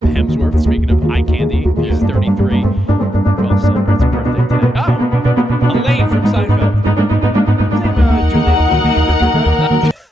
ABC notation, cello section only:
X:1
M:4/4
L:1/16
Q:1/4=121
K:Ebm
V:1 name="Cello section" clef=bass
E,, E,, E,, E,, E,, E,, z E,, E,, E,, E,, E,, E,, E,, E,, E,, | =G,, G,, G,, G,, G,, G,, z G,, G,, G,, G,, G,, G,, G,, G,, G,, | =B,, B,, B,, B,, B,, B,, z B,, B,, B,, B,, B,, B,, B,, B,, B,, | A,, A,, A,, A,, A,, A,, z A,, A,, A,, A,, A,, A,, A,, A,, A,, |
E,, E,, z E,, E,, z E,, E,, E,, z E,, E,, E,, z E,, E,, |]